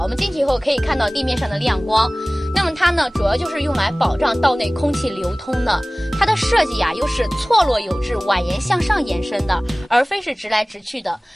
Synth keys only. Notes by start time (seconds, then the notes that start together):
Already playing: B3 D4 F#4 B4
0.78 A3 D4 G4 A4
1.67 A3 D4 G4 A4
1.82 A3 D4 G4 A4
3.16 B3 E4 G4 B4
4.05 B3 E4 G4 D5
4.20 B3 E4 G4 B4
4.34 B3 E4 G4 B4
5.53 C4 E4 A4 C5
6.42 C4 E4 A4 C5
6.57 C4 E4 A4 C5
7.91 B3 D4 F#4 B4
8.80 B3 D4 F#4 B4
8.95 B3 D4 F#4 B4
9.10 B3 D4 F#4 B4